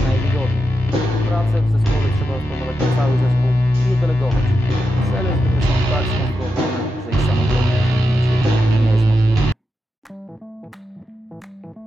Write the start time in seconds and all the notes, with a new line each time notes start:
Already playing: B1
0.00 B0
0.90 A1 A2, snare, closed hi-hat
1.84 D1 D2, kick, closed hi-hat
2.78 B1 B2, snare, closed hi-hat
3.74 closed hi-hat
4.31 B0 B1, kick
4.69 snare
4.97 high tom
5.26 mid tom
5.44 floor tom
5.61 B0 B1, kick, closed hi-hat, crash
6.18 B0 B1
6.40 snare
6.56 snare, closed hi-hat
7.12 D1 D2, kick
7.33 snare
7.48 B0 B1, kick, closed hi-hat
8.42 A1 A2, snare, closed hi-hat
9.36 D1 D2, kick, closed hi-hat